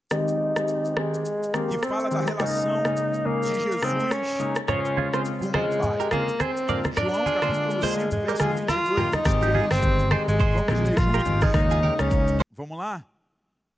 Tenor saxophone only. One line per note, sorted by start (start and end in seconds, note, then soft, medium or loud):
0.12 0.99 D#4 loud
0.98 1.56 G#3 medium
1.55 1.85 A#3 medium
1.84 2.28 C4 medium
2.41 3.28 D#4 loud
3.26 3.85 A#3 loud
3.84 4.13 C4 medium
4.12 4.57 C#4 loud
4.69 5.24 C#4 medium
5.55 6.08 G#3 medium
6.12 6.43 A#3 medium
6.41 6.86 C4 loud
6.98 7.85 D4 loud
7.84 8.12 G#3 medium
8.12 8.65 G#3 medium
8.69 9.16 F4 loud
9.14 9.71 D#4 loud
9.71 10.13 C4 loud
10.12 10.28 G#3 medium
10.28 10.99 G#3 medium
10.98 11.44 F4 loud
11.43 12.01 D#4 loud
12.00 12.40 C#4 loud